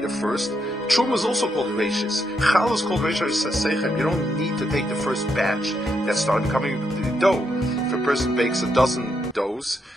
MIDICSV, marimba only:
0, 0, Header, 1, 2, 480
1, 0, Start_track
1, 0, Key_signature, 5, "minor"
1, 0, Tempo, 581959
1, 46, Time_signature, 4, 2, 24, 8
1, 7678, End_track
2, 0, Start_track
2, 0, Title_t, "Marimba"
2, 0, Program_c, 0, 12
2, 42, Note_on_c, 0, 56, 71
2, 179, Note_on_c, 0, 75, 54
2, 285, Note_on_c, 0, 71, 55
2, 413, Note_on_c, 0, 68, 61
2, 512, Note_off_c, 0, 68, 0
2, 522, Note_on_c, 0, 68, 56
2, 526, Note_off_c, 0, 75, 0
2, 644, Note_off_c, 0, 71, 0
2, 654, Note_on_c, 0, 71, 53
2, 752, Note_off_c, 0, 68, 0
2, 762, Note_on_c, 0, 68, 59
2, 893, Note_on_c, 0, 75, 47
2, 970, Note_off_c, 0, 56, 0
2, 991, Note_off_c, 0, 71, 0
2, 1001, Note_on_c, 0, 71, 63
2, 1004, Note_off_c, 0, 68, 0
2, 1006, Note_on_c, 0, 56, 76
2, 1225, Note_off_c, 0, 56, 0
2, 1237, Note_off_c, 0, 71, 0
2, 1243, Note_off_c, 0, 75, 0
2, 1247, Note_on_c, 0, 71, 50
2, 1378, Note_on_c, 0, 68, 59
2, 1481, Note_on_c, 0, 56, 73
2, 1606, Note_off_c, 0, 68, 0
2, 1616, Note_on_c, 0, 68, 45
2, 1618, Note_off_c, 0, 71, 0
2, 1721, Note_on_c, 0, 63, 53
2, 1929, Note_off_c, 0, 56, 0
2, 1960, Note_on_c, 0, 71, 58
2, 1962, Note_off_c, 0, 63, 0
2, 1962, Note_on_c, 0, 56, 64
2, 1964, Note_off_c, 0, 68, 0
2, 2091, Note_on_c, 0, 75, 56
2, 2203, Note_off_c, 0, 56, 0
2, 2330, Note_on_c, 0, 56, 63
2, 2330, Note_on_c, 0, 68, 59
2, 2334, Note_off_c, 0, 71, 0
2, 2441, Note_off_c, 0, 75, 0
2, 2573, Note_off_c, 0, 56, 0
2, 2577, Note_on_c, 0, 75, 53
2, 2680, Note_off_c, 0, 68, 0
2, 2680, Note_on_c, 0, 63, 67
2, 2814, Note_on_c, 0, 73, 47
2, 2912, Note_off_c, 0, 63, 0
2, 2921, Note_on_c, 0, 56, 75
2, 2922, Note_on_c, 0, 63, 61
2, 2924, Note_off_c, 0, 75, 0
2, 3056, Note_on_c, 0, 71, 59
2, 3141, Note_off_c, 0, 56, 0
2, 3154, Note_off_c, 0, 73, 0
2, 3156, Note_on_c, 0, 51, 77
2, 3162, Note_off_c, 0, 63, 0
2, 3163, Note_on_c, 0, 73, 51
2, 3296, Note_on_c, 0, 56, 66
2, 3395, Note_off_c, 0, 71, 0
2, 3404, Note_on_c, 0, 71, 54
2, 3535, Note_off_c, 0, 73, 0
2, 3536, Note_off_c, 0, 56, 0
2, 3642, Note_on_c, 0, 56, 65
2, 3776, Note_off_c, 0, 71, 0
2, 3846, Note_off_c, 0, 51, 0
2, 3869, Note_off_c, 0, 56, 0
2, 3879, Note_on_c, 0, 56, 81
2, 3882, Note_on_c, 0, 71, 57
2, 4016, Note_on_c, 0, 75, 56
2, 4243, Note_off_c, 0, 56, 0
2, 4253, Note_on_c, 0, 56, 69
2, 4253, Note_on_c, 0, 68, 52
2, 4254, Note_off_c, 0, 71, 0
2, 4363, Note_off_c, 0, 75, 0
2, 4492, Note_on_c, 0, 75, 52
2, 4494, Note_off_c, 0, 56, 0
2, 4601, Note_off_c, 0, 68, 0
2, 4603, Note_on_c, 0, 63, 63
2, 4737, Note_on_c, 0, 73, 54
2, 4835, Note_off_c, 0, 63, 0
2, 4837, Note_on_c, 0, 56, 79
2, 4841, Note_off_c, 0, 75, 0
2, 4844, Note_on_c, 0, 63, 60
2, 4975, Note_on_c, 0, 71, 51
2, 5059, Note_off_c, 0, 56, 0
2, 5069, Note_off_c, 0, 73, 0
2, 5078, Note_on_c, 0, 51, 76
2, 5079, Note_on_c, 0, 73, 61
2, 5083, Note_off_c, 0, 63, 0
2, 5209, Note_on_c, 0, 56, 68
2, 5311, Note_off_c, 0, 71, 0
2, 5321, Note_on_c, 0, 71, 61
2, 5452, Note_off_c, 0, 56, 0
2, 5453, Note_off_c, 0, 73, 0
2, 5558, Note_on_c, 0, 56, 62
2, 5694, Note_off_c, 0, 71, 0
2, 5767, Note_off_c, 0, 51, 0
2, 5798, Note_on_c, 0, 59, 69
2, 5800, Note_off_c, 0, 56, 0
2, 5800, Note_on_c, 0, 75, 65
2, 5935, Note_on_c, 0, 78, 52
2, 6040, Note_off_c, 0, 59, 0
2, 6173, Note_on_c, 0, 59, 64
2, 6173, Note_on_c, 0, 71, 57
2, 6174, Note_off_c, 0, 75, 0
2, 6283, Note_off_c, 0, 78, 0
2, 6413, Note_on_c, 0, 78, 59
2, 6414, Note_off_c, 0, 59, 0
2, 6517, Note_on_c, 0, 66, 63
2, 6521, Note_off_c, 0, 71, 0
2, 6653, Note_on_c, 0, 76, 46
2, 6749, Note_off_c, 0, 66, 0
2, 6758, Note_on_c, 0, 66, 66
2, 6762, Note_off_c, 0, 78, 0
2, 6764, Note_on_c, 0, 59, 76
2, 6894, Note_on_c, 0, 75, 54
2, 6983, Note_off_c, 0, 59, 0
2, 6992, Note_off_c, 0, 76, 0
2, 7001, Note_off_c, 0, 66, 0
2, 7002, Note_on_c, 0, 76, 52
2, 7005, Note_on_c, 0, 54, 70
2, 7135, Note_on_c, 0, 59, 66
2, 7232, Note_off_c, 0, 75, 0
2, 7242, Note_on_c, 0, 75, 51
2, 7375, Note_off_c, 0, 59, 0
2, 7375, Note_off_c, 0, 76, 0
2, 7483, Note_on_c, 0, 59, 59
2, 7615, Note_off_c, 0, 75, 0
2, 7678, Note_off_c, 0, 54, 0
2, 7678, Note_off_c, 0, 59, 0
2, 7678, End_track
0, 0, End_of_file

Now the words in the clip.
the first. Truma is also called rachis. Chal is called rachis sasechem. You don't need to take the first batch that started becoming dough. If a person bakes a dozen doughs,